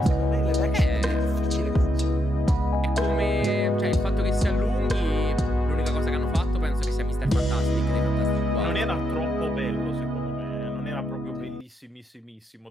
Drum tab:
CC |----------------|--------------x-|----------------|
HH |x-x-x-x-x-x-x-x-|x-x-x-x-x-x-x---|----------------|
SD |----r-------r---|----r-----------|----------------|
BD |o--o---o--o-----|o-o---o---o---o-|----------------|